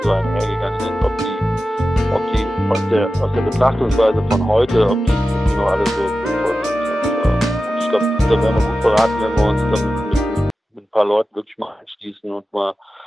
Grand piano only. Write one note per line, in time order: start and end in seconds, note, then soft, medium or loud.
0.00 0.80 A#3 medium
0.00 0.80 C4 medium
0.00 0.82 F4 medium
0.00 0.14 A4 medium
0.80 1.74 A#3 medium
0.80 1.74 C4 medium
0.80 1.75 F4 medium
0.80 1.75 C5 medium
1.97 3.06 A#3 medium
1.97 3.06 C4 medium
1.97 3.07 F4 medium
1.97 3.07 A4 loud
3.34 3.80 A#3 medium
3.34 3.80 C4 medium
3.34 3.81 F4 medium
3.34 3.81 G4 medium
3.91 4.54 A#3 medium
3.91 4.55 C4 medium
3.91 4.55 F4 medium
3.91 3.99 A4 medium
4.00 4.59 A4 medium
4.68 5.00 A#3 medium
4.68 5.01 C4 medium
4.68 5.01 F4 medium
4.68 5.02 A4 medium
5.07 6.02 D4 medium
5.07 6.02 D#4 medium
5.07 6.03 F4 medium
5.07 6.03 A#4 loud
6.24 6.88 D4 medium
6.24 6.88 D#4 medium
6.24 6.88 F4 medium
6.24 6.32 A4 medium
6.33 6.92 A#4 medium
7.02 7.97 C4 medium
7.02 7.97 D#4 medium
7.02 7.97 F4 medium
7.02 7.98 A4 medium
8.19 9.14 D4 medium
8.19 9.14 D#4 medium
8.19 9.14 F4 medium
8.19 8.28 A4 medium
8.28 9.18 A#4 loud
9.37 10.00 D4 medium
9.37 10.00 D#4 medium
9.37 10.01 F4 medium
9.37 10.01 A#4 medium
10.14 10.50 D4 medium
10.14 10.50 D#4 medium
10.14 10.50 F4 medium
10.14 10.50 G4 medium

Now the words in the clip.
so einhergegangen sind, ob die, ob die aus der aus der Betrachtungsweise von heute, ob die, ob die noch alle so sinnvoll sind. Und, ähm, und ich glaube, da wären wir gut beraten, wenn wir uns damit mit, mit, mit ein paar Leuten wirklich mal einschließen und mal,